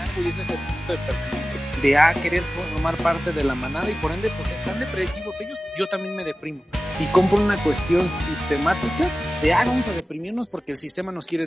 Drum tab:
CC |----------------|----------------|----------------|x---------------|
HH |o-o-o-o-o-o-o-o-|o-o-o-o-o-o-o-o-|o-o-o-o-o-o-o-o-|----------------|
SD |----o-------o---|----o-------o---|----o-------o---|----------------|
BD |o-----o---o-----|o-----o---o-----|o-----o---o-----|o---------------|

CC |x-x-x-x-x-x-x-x-|x-x-x-x-x-x-x-x-|
HH |----------------|----------------|
SD |----oo------o---|----oo------o---|
BD |o-----o---o---o-|------o---o-----|